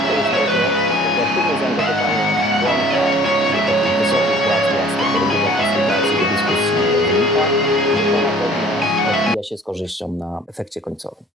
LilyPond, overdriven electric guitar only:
\new Staff \with { instrumentName = "Overdriven electric guitar" } { \clef bass \time 4/4 \key cis \minor \tempo 4 = 102 <cis, gis, cis>8 <cis, gis, cis>8 <cis, gis, cis>8 <cis, gis, cis>8 <cis, gis, cis>8 <cis, gis, cis>8 <gis, dis gis>8 <gis, dis gis>8 | <cis, gis, cis>8 <cis, gis, cis>8 <cis, gis, cis>8 <cis, gis, cis>8 <cis, gis, cis>8 <cis, gis, cis>8 <cis, gis, cis>8 <cis, gis, cis>8 | <cis, gis, cis>8 <cis, gis, cis>8 <cis, gis, cis>8 <cis, gis, cis>8 <cis, gis, cis>8 <cis, gis, cis>8 <gis, dis gis>8 <b, fis b>8 | <cis, gis, cis>8 <cis, gis, cis>8 <cis, gis, cis>8 <cis, gis, cis>8 <cis, gis, cis>8 <cis, gis, cis>8 <cis, gis, cis>8 <cis, gis, cis>8 | }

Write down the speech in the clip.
to jest to, że takie aktywne zaangażowanie członka takich wysokich władz miasta do robienia konsultacji, do dyskusji o wynikach, że to na pewno odbija się z korzyścią na efekcie końcowym.